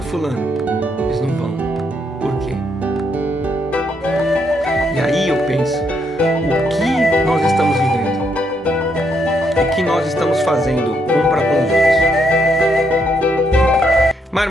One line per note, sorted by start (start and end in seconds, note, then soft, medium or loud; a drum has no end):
0.00 0.94 G4 medium
0.00 0.93 D5 medium
0.05 0.65 D3 medium
0.36 0.85 A3 soft
0.36 0.85 D4 soft
0.36 0.86 F#4 soft
0.67 1.27 A2 medium
0.67 0.81 F#5 medium
0.82 1.25 D5 medium
0.98 1.22 A3 soft
0.98 1.23 D4 soft
0.98 1.23 F#4 soft
1.29 1.88 E3 medium
1.59 2.08 B3 soft
1.59 2.08 E4 soft
1.59 2.08 G4 soft
1.91 2.50 B2 medium
2.21 2.45 B3 soft
2.21 2.45 E4 soft
2.21 2.46 G4 soft
2.52 3.11 G2 medium
2.82 3.31 B3 soft
2.82 3.31 D4 soft
2.82 3.31 G4 soft
3.14 3.73 D3 medium
3.44 3.68 B3 soft
3.44 3.69 D4 soft
3.44 3.68 G4 soft
3.73 4.94 E2 medium
3.73 3.89 E4 medium
3.73 3.89 G4 medium
3.73 3.80 B4 medium
3.73 3.88 E5 medium
3.73 3.89 G5 medium
3.73 3.88 B5 medium
3.89 4.03 E4 soft
3.89 4.03 E5 soft
3.89 4.03 B5 soft
4.02 4.35 E3 soft
4.02 4.20 E4 medium
4.02 4.20 G4 medium
4.02 4.13 C#5 medium
4.02 4.19 E5 medium
4.02 4.20 G5 medium
4.02 4.18 B5 medium
4.13 4.66 D5 medium
4.19 4.34 E4 soft
4.19 4.34 E5 soft
4.19 4.35 B5 soft
4.35 4.65 B3 soft
4.35 4.51 E4 medium
4.35 4.51 E5 medium
4.35 4.51 G5 soft
4.35 4.50 B5 medium
4.51 4.65 E4 soft
4.51 4.65 E5 soft
4.51 4.65 B5 soft
4.64 4.96 E3 soft
4.64 4.81 E4 medium
4.64 4.81 G4 medium
4.64 4.81 E5 medium
4.64 4.70 F#5 medium
4.64 4.82 G5 medium
4.64 4.80 B5 medium
4.69 4.94 E5 medium
4.81 4.95 E4 soft
4.81 4.96 E5 soft
4.81 4.97 B5 soft
4.95 6.16 D3 medium
4.95 5.12 A4 medium
4.95 5.12 D5 medium
4.95 5.00 E5 medium
4.95 5.10 F#5 medium
4.99 5.84 D5 medium
5.11 5.26 D5 soft
5.11 5.27 F#5 soft
5.27 5.58 F#4 soft
5.27 5.43 A4 soft
5.27 5.43 D5 medium
5.27 5.42 F#5 medium
5.43 5.58 D5 soft
5.43 5.58 F#5 soft
5.58 5.74 A4 soft
5.58 5.88 A4 soft
5.58 5.74 D5 soft
5.58 5.72 F#5 medium
5.74 5.88 D5 soft
5.74 5.88 F#5 medium
5.88 6.19 F#4 soft
5.88 6.04 A4 medium
5.88 6.04 D5 medium
5.88 6.03 F#5 medium
6.04 6.18 D5 soft
6.04 6.19 F#5 soft
6.19 7.39 E3 medium
6.19 6.35 E4 medium
6.19 6.35 B4 medium
6.19 6.35 E5 medium
6.19 6.42 E5 medium
6.19 6.35 G5 medium
6.19 6.34 B5 medium
6.35 6.50 E4 soft
6.35 6.50 E5 soft
6.35 6.51 B5 soft
6.42 6.52 E5 soft
6.50 6.65 E4 medium
6.50 6.80 G4 soft
6.50 6.66 B4 medium
6.50 6.65 E5 medium
6.50 6.56 E5 medium
6.50 6.66 G5 medium
6.50 6.65 B5 medium
6.55 6.83 D5 medium
6.66 6.79 E4 soft
6.66 6.80 E5 soft
6.66 6.80 B5 soft
6.80 6.96 E4 soft
6.80 7.11 B4 soft
6.80 6.95 E5 medium
6.80 6.88 E5 medium
6.80 6.96 G5 soft
6.80 6.95 B5 medium
6.87 6.95 G5 medium
6.94 7.11 E4 soft
6.94 7.11 E5 soft
6.94 7.25 E5 medium
6.94 6.99 F#5 medium
6.94 7.12 B5 soft
7.12 7.27 E4 medium
7.12 7.42 G4 soft
7.12 7.27 B4 medium
7.12 7.26 E5 medium
7.12 7.27 G5 medium
7.12 7.25 B5 medium
7.25 7.43 E4 soft
7.25 7.42 E5 soft
7.25 8.29 G5 medium
7.25 7.42 B5 soft
7.42 8.61 G2 medium
7.42 7.58 G4 medium
7.42 7.58 B4 medium
7.42 7.58 D5 medium
7.42 7.58 G5 medium
7.42 7.57 B5 medium
7.58 7.73 B4 soft
7.58 7.74 D5 soft
7.58 7.73 B5 soft
7.72 8.02 G3 soft
7.72 7.89 G4 medium
7.72 7.89 B4 medium
7.72 7.89 D5 medium
7.72 7.89 G5 medium
7.72 7.88 B5 medium
7.89 8.04 B4 soft
7.89 8.04 D5 soft
7.89 8.04 B5 soft
8.04 8.33 D4 soft
8.04 8.20 B4 medium
8.04 8.19 D5 medium
8.04 8.19 G5 medium
8.04 8.18 B5 medium
8.20 8.35 B4 soft
8.20 8.35 D5 soft
8.20 8.35 B5 soft
8.33 8.63 G3 soft
8.33 8.50 G4 medium
8.33 8.50 B4 medium
8.33 8.50 D5 medium
8.33 8.50 G5 medium
8.33 8.49 B5 medium
8.50 8.64 B4 soft
8.50 8.65 D5 soft
8.50 8.65 B5 soft
8.64 9.83 E2 medium
8.64 8.81 E4 medium
8.64 8.80 B4 medium
8.64 8.93 B4 medium
8.64 8.69 C5 medium
8.64 8.80 E5 medium
8.64 8.81 G5 medium
8.64 8.80 B5 medium
8.81 8.95 E4 soft
8.81 8.95 E5 soft
8.81 8.95 B5 soft
8.94 9.25 E3 soft
8.94 9.11 E4 medium
8.94 9.11 B4 soft
8.94 8.99 E5 medium
8.94 9.11 E5 medium
8.94 9.11 G5 medium
8.94 9.10 B5 medium
8.98 9.52 D5 medium
9.12 9.25 E4 soft
9.12 9.26 E5 soft
9.12 9.26 B5 soft
9.25 9.55 B3 soft
9.25 9.41 E4 soft
9.25 9.41 E5 soft
9.25 9.41 G5 soft
9.25 9.40 B5 medium
9.41 9.56 E4 soft
9.41 9.56 E5 soft
9.41 9.56 B5 soft
9.55 9.86 E3 soft
9.55 9.72 E4 medium
9.55 9.72 B4 medium
9.55 9.63 E5 medium
9.55 9.71 E5 medium
9.55 9.72 G5 medium
9.55 9.70 B5 medium
9.62 9.70 G5 medium
9.69 9.88 E5 medium
9.69 9.86 E5 soft
9.69 9.87 B5 soft
9.73 9.88 E4 soft
9.86 11.05 D3 medium
9.86 10.02 A4 medium
9.86 10.78 D5 medium
9.86 10.02 D5 medium
9.86 10.00 F#5 medium
10.01 10.16 D5 soft
10.01 10.16 F#5 soft
10.17 10.47 F#4 soft
10.17 10.32 A4 medium
10.17 10.33 D5 medium
10.17 10.31 F#5 medium
10.32 10.45 D5 soft
10.32 10.46 F#5 soft
10.46 10.62 A4 medium
10.46 10.77 A4 soft
10.46 10.63 D5 medium
10.46 10.61 F#5 medium
10.62 10.76 D5 soft
10.62 10.77 F#5 soft
10.77 11.07 F#4 soft
10.77 10.93 A4 medium
10.77 10.93 D5 medium
10.77 10.92 F#5 medium
10.93 11.09 D5 soft
10.93 11.08 F#5 soft
11.08 12.26 E3 medium
11.08 11.24 E4 medium
11.08 11.24 G4 medium
11.08 11.23 B4 medium
11.08 11.14 C5 medium
11.08 11.24 E5 medium
11.08 11.23 G5 medium
11.13 11.36 B4 medium
11.24 11.39 E4 soft
11.24 11.39 B4 soft
11.24 11.39 G5 soft
11.37 11.68 E4 soft
11.37 11.55 E4 medium
11.37 11.55 G4 medium
11.37 11.53 B4 medium
11.37 11.66 D5 medium
11.37 11.42 E5 medium
11.37 11.55 E5 medium
11.37 11.53 G5 medium
11.54 11.69 E4 soft
11.54 11.69 B4 soft
11.54 11.69 G5 soft
11.67 11.85 E4 medium
11.67 11.99 G4 soft
11.67 11.84 B4 medium
11.67 12.11 E5 medium
11.67 11.85 E5 soft
11.67 11.83 G5 medium
11.84 12.00 E4 soft
11.84 12.00 B4 soft
11.84 12.00 G5 soft
11.99 12.29 E4 soft
11.99 12.16 E4 medium
11.99 12.16 G4 medium
11.99 12.16 B4 medium
11.99 12.16 E5 medium
11.99 12.15 G5 medium
12.12 13.16 E5 medium
12.12 12.30 G5 soft
12.17 12.30 E4 soft
12.17 12.30 B4 soft
12.29 13.48 E3 medium
12.29 12.46 E4 medium
12.29 12.46 G4 medium
12.29 12.45 B4 medium
12.29 12.46 E5 medium
12.29 12.44 G5 medium
12.45 12.60 E4 soft
12.45 12.60 B4 soft
12.45 12.60 G5 soft
12.61 12.76 E4 medium
12.61 12.90 G4 soft
12.61 12.76 G4 medium
12.61 12.76 B4 medium
12.61 12.76 E5 medium
12.61 12.75 G5 medium
12.76 12.90 E4 soft
12.76 12.90 B4 soft
12.76 12.91 G5 soft
12.91 13.06 E4 medium
12.91 13.20 B4 soft
12.91 13.06 B4 medium
12.91 13.06 E5 medium
12.91 13.05 G5 medium
13.06 13.21 E4 soft
13.06 13.21 B4 soft
13.06 13.21 G5 soft
13.21 13.37 E4 medium
13.21 13.51 G4 soft
13.21 13.37 G4 medium
13.21 13.36 B4 medium
13.21 13.37 E5 medium
13.21 13.36 G5 medium
13.37 13.52 E4 soft
13.37 13.52 B4 soft
13.37 13.52 G5 soft
13.52 13.66 E4 medium
13.52 13.67 G4 medium
13.52 13.76 C5 medium
13.52 13.66 C5 medium
13.52 13.67 E5 medium
13.52 13.66 G5 medium
13.52 bombo low medium
13.67 13.81 E4 medium
13.67 13.83 G4 soft
13.67 13.81 C5 medium
13.67 13.81 E5 medium
13.67 13.82 G5 medium
13.74 13.85 G5 medium
13.82 13.96 E4 soft
13.82 13.96 C5 soft
13.82 13.97 E5 soft
13.82 14.11 E5 loud
13.82 13.95 G5 soft
13.82 bombo rim soft
13.96 14.11 E4 soft
13.96 14.10 C5 soft
13.96 14.11 G5 soft
13.96 bombo low soft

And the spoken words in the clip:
fulano? Eles não vão. Por quê? E aí eu penso, o que nós estamos vivendo? O que nós estamos fazendo um para com os outros? Mário,